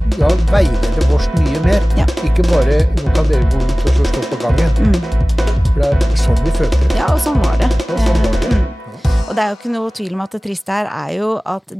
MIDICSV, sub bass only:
0, 0, Header, 1, 2, 480
1, 0, Start_track
1, 0, Tempo, 357143
1, 1837, Time_signature, 4, 2, 24, 8
1, 15207, End_track
2, 0, Start_track
2, 0, Title_t, "Sub bass"
2, 0, Program_c, 0, 38
2, 0, Note_on_c, 0, 33, 81
2, 138, Note_off_c, 0, 33, 0
2, 279, Note_on_c, 0, 33, 102
2, 858, Note_off_c, 0, 33, 0
2, 880, Note_on_c, 0, 28, 88
2, 1340, Note_off_c, 0, 28, 0
2, 1359, Note_on_c, 0, 36, 85
2, 1574, Note_off_c, 0, 36, 0
2, 1600, Note_on_c, 0, 28, 90
2, 1708, Note_off_c, 0, 28, 0
2, 2199, Note_on_c, 0, 33, 102
2, 2779, Note_off_c, 0, 33, 0
2, 3040, Note_on_c, 0, 33, 79
2, 3980, Note_off_c, 0, 33, 0
2, 4119, Note_on_c, 0, 33, 97
2, 4699, Note_off_c, 0, 33, 0
2, 4718, Note_on_c, 0, 28, 91
2, 5179, Note_off_c, 0, 28, 0
2, 5199, Note_on_c, 0, 36, 88
2, 5414, Note_off_c, 0, 36, 0
2, 5439, Note_on_c, 0, 28, 90
2, 5547, Note_off_c, 0, 28, 0
2, 6038, Note_on_c, 0, 33, 98
2, 6618, Note_off_c, 0, 33, 0
2, 6876, Note_on_c, 0, 33, 80
2, 7818, Note_off_c, 0, 33, 0
2, 7958, Note_on_c, 0, 33, 98
2, 8538, Note_off_c, 0, 33, 0
2, 8556, Note_on_c, 0, 28, 87
2, 9018, Note_off_c, 0, 28, 0
2, 9038, Note_on_c, 0, 36, 86
2, 9254, Note_off_c, 0, 36, 0
2, 9278, Note_on_c, 0, 28, 89
2, 9387, Note_off_c, 0, 28, 0
2, 9878, Note_on_c, 0, 33, 95
2, 10458, Note_off_c, 0, 33, 0
2, 10720, Note_on_c, 0, 33, 79
2, 10951, Note_off_c, 0, 33, 0
2, 10959, Note_on_c, 0, 33, 107
2, 11067, Note_off_c, 0, 33, 0
2, 11082, Note_on_c, 0, 28, 86
2, 11187, Note_off_c, 0, 28, 0
2, 11200, Note_on_c, 0, 28, 102
2, 11308, Note_off_c, 0, 28, 0
2, 11438, Note_on_c, 0, 33, 102
2, 11573, Note_off_c, 0, 33, 0
2, 12158, Note_on_c, 0, 33, 98
2, 12381, Note_off_c, 0, 33, 0
2, 15207, End_track
0, 0, End_of_file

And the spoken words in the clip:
ja, veilede vårs mye mer. Ja. Ikke bare nå kan dere gå ut og så stå på gangen. For det er sånn vi følte det. Ja, og sånn var det. Ja, og, sånn var det. Eh, mm. Og det er jo ikke noe tvil om at det triste her er jo at